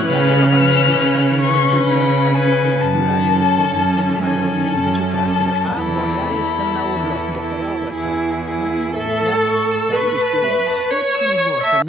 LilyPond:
<<
  \new Staff \with { instrumentName = "Violin" } { \time 3/4 \key a \major \tempo 4 = 61 eis'''4. cis'''8 b''8 gis''8 | a''4. gis''8 a''4 | b''2 r4 | cis'''2. | }
  \new Staff \with { instrumentName = "Violin" } { \time 3/4 \key a \major b'8 b'4 b'4 b'8 | r8 a'4 a'4 a'8 | a'8 a'4 a'8 gis'8 gis'8 | e''16 a''16 cis'''16 e'''16 cis'''16 a''16 e''16 a''16 cis'''16 e'''16 cis'''16 a''16 | }
  \new Staff \with { instrumentName = "Viola" } { \time 3/4 \key a \major cis'8 cis'4 cis'4 cis'8 | r8 cis'4 cis'4 cis'8 | e'8 e'4 e'8 e'8 e'8 | a'4 b'4 cis''8. e''16 | }
  \new Staff \with { instrumentName = "Cello" } { \clef bass \time 3/4 \key a \major cis4 cis4 cis4 | fis,4 fis,4 fis,4 | e,4 e,4 e,4 | a,4 r2 | }
>>